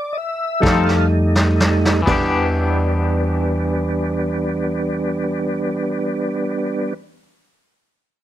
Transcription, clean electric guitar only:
0.62 F3 C4 D#4 A4
2.02 E3 B3
2.09 D4 G4

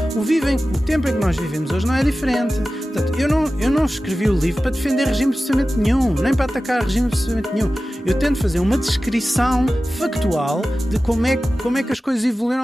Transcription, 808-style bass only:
0.42 A#1
0.75 D#2
1.22 D#2
1.70 D#2
2.02 G#1
2.50 G#1
2.98 D#2
3.30 G#1
3.78 G#1
4.25 G1
4.57 C2
5.05 G#1
5.53 G1
5.85 C2
6.33 C2
6.81 G1
7.13 C2
7.61 G#1
8.08 G1
8.41 C2
8.88 C2
9.36 A#1
9.68 D#2
10.16 C2
10.64 A#1
10.96 D#2
11.44 D#2
11.91 D#2

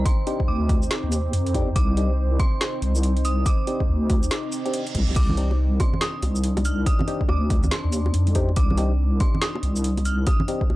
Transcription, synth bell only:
0.06 C6
0.48 D6
1.76 D6
2.40 C6
3.25 D#6
3.46 D6
5.16 D6
5.80 C6
6.02 D#6
6.65 F6
6.86 D#6
7.29 D6
7.72 C6
8.57 D6
9.20 C6
9.42 D#6
10.06 F6
10.27 D#6

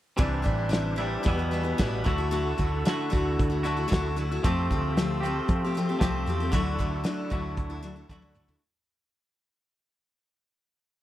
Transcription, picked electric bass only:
0.19 C2
0.46 A1
1.27 E2
1.80 A1
2.06 D2
2.59 D2
3.13 D2
3.39 D2
3.92 D2
4.45 F2
4.71 D2
5.49 F3
6.02 C2
6.27 E2
6.53 D2
6.79 D2
7.32 D2
7.58 D2
8.10 D2

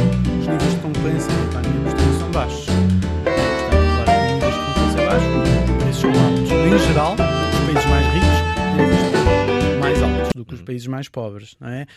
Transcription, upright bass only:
Already playing: B1
0.25 D2
0.60 G1
0.95 A1
1.29 E2
1.64 C#2
1.98 E2
2.33 D2
2.67 F#2
3.02 E2
3.24 muted upright bass stroke
3.37 D2
3.71 D#2
4.05 F2
4.41 D#2
4.75 D2
5.10 C2
5.44 B1
5.80 A1
6.01 muted upright bass stroke
6.14 B1
6.49 C#2
6.84 D2
7.18 E2
7.53 C#2
7.87 D2
8.21 E2
8.56 F#2
8.91 A2
9.25 G2
9.60 E2
9.96 D2

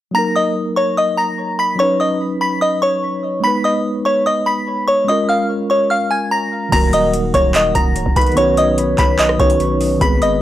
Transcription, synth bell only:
0.15 A#5 A#6
0.36 D#5 D#6
0.76 C#5 C#6
0.97 D#5 D#6
1.17 A#5 A#6
1.59 B5 B6
1.79 C#5 C#6
2.00 D#5 D#6
2.41 B5 B6
2.61 D#5 D#6
2.82 C#5 C#6
3.44 B5 B6
3.64 D#5 D#6
4.05 C#5 C#6
4.26 D#5 D#6
4.46 B5 B6
4.88 C#5 C#6
5.08 D#5 D#6
5.29 F5 F6
5.70 C#5 C#6
5.90 F5 F6
6.11 G#5 G#6
6.31 A#5 A#6
6.72 A#5 A#6
6.93 D#5 D#6
7.34 C#5 C#6
7.55 D#5 D#6
7.75 A#5 A#6
8.17 B5 B6
8.37 C#5 C#6
8.58 D#5 D#6
8.99 B5 B6
9.19 D#5 D#6
9.40 C#5 C#6
10.01 B5 B6
10.22 D#5 D#6

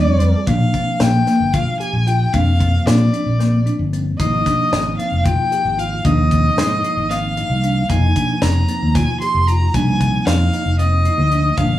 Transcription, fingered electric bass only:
0.08 F2
0.21 F2
0.47 A#1
1.00 A#1
1.40 G1
1.93 A#1
2.34 F2
2.86 A#2
3.26 A#1
3.79 G1
4.20 G#1
4.72 G#1
5.12 F1
5.65 G#1
6.05 D#2
6.57 G#2
6.97 G#1
7.50 C2
7.90 F1
8.42 F1
8.82 D#2
9.34 F1
9.74 C2
10.26 F2
10.65 F1
11.18 D2
11.58 G1

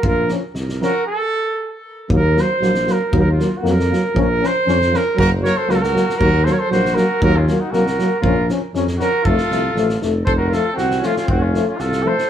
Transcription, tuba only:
0.04 A#1
0.55 C2
2.09 D#2
2.61 A#1
3.12 D#2
3.63 F2
4.15 A#1
4.67 F2
5.18 F#1
5.68 C#2
6.20 D#2
6.71 A#1
7.22 D#2
7.72 C2
8.23 A#1
8.74 F2
9.24 F1
9.49 C2
9.74 A1
10.01 F1
10.27 F1
10.77 C2
11.29 F1
11.80 C2

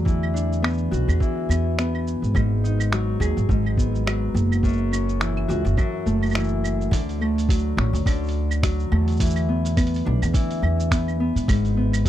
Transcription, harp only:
Already playing: D3 F#3 A3 C#4 F#4
0.05 E3
0.34 D4
0.62 B3
0.91 F#4
1.08 G#4
1.20 E3
1.49 B3
1.78 B3
2.35 G#2
2.64 D#4
2.93 F#3
3.21 G#4
3.49 G#2
3.77 B3
4.06 F#3
4.64 F#2
4.92 C#4
5.20 E3
5.48 F#4
5.77 F#2
6.06 A3
6.35 E3
6.92 D3
7.21 A3
7.49 F#3
7.78 C#4
8.06 D3
8.63 F#3
8.92 A3
9.20 E3
9.49 B3
9.77 B3
10.05 D4
10.33 E3
10.91 B3
11.20 B3
11.48 G#2
11.77 B3

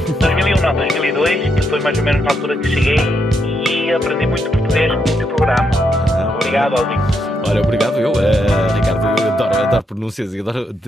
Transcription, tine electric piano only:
Already playing: A3 C4 E4 G4 B4
0.21 A3 D4 F#4 G4 B4
0.74 A3 D4 F#4 G4 B4
2.96 A3 C4 E4 G4
3.00 B4
3.99 A3 C4 E4 G4
4.04 D5
4.69 A3 C4 E4 G4
4.73 B4
5.72 A3 D4 F#4 G4
5.76 B4
6.25 A3 D4 F#4 G4
6.29 B4
6.76 A3 D4 F#4 G4 C#5
6.86 D5
8.47 A3 C4 E4 G4
8.52 B4
9.02 A3 C4 E4 G4
9.06 B4
9.51 A3 C4 E4 G4
9.55 B4

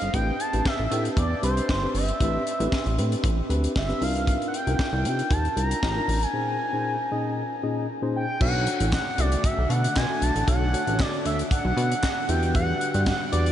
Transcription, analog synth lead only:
Already playing: F5
0.13 G5
0.40 A5
0.66 E5
0.92 E5
1.18 D5
1.44 C5
1.96 E5
3.78 E5
4.03 F5
4.48 F#5
4.55 G5
5.33 A5
5.58 A#5
6.22 G#5
8.16 G5
8.42 F#5
8.94 F#5
9.20 D5
9.45 E5
9.70 F#5
9.97 G#5
10.23 A5
10.48 F#5
11.00 D5
11.26 E5
11.52 F#5
12.29 G5
12.55 F#5
13.07 F#5
13.32 D5

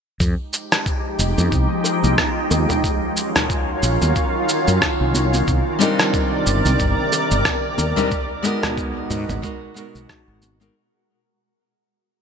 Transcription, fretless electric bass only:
0.20 F2
1.19 F1
1.38 F2
1.52 C2
2.04 C2
2.51 D#2
3.83 A#1
4.02 D#2
4.68 F#2
5.01 C2
5.48 C2
6.47 G1
6.65 C2
6.80 G1
7.31 G1
7.78 D#2
9.10 G#2
9.29 G#1
9.95 B1
10.28 G#1

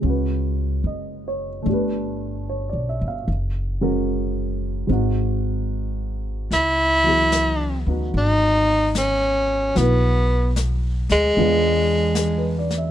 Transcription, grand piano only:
0.00 G#3 C#4
0.06 F#4 B4
0.87 D#5
1.28 C#5
1.62 A3 D4
1.69 G4
1.73 B4
2.49 C#5
2.69 D5
2.89 E5
3.08 F5
3.81 G#3 C#4 F#4 A#4
4.87 G#3 C4 D#4
4.92 F#4
7.03 E3 F#3 B3
7.08 G#4
7.87 B3 D#4 F#4
9.75 F#3 B3 E4
9.80 B4
11.38 G#3 B3 D4 F4
12.18 G#4
12.38 B4
12.58 D5
12.78 E5

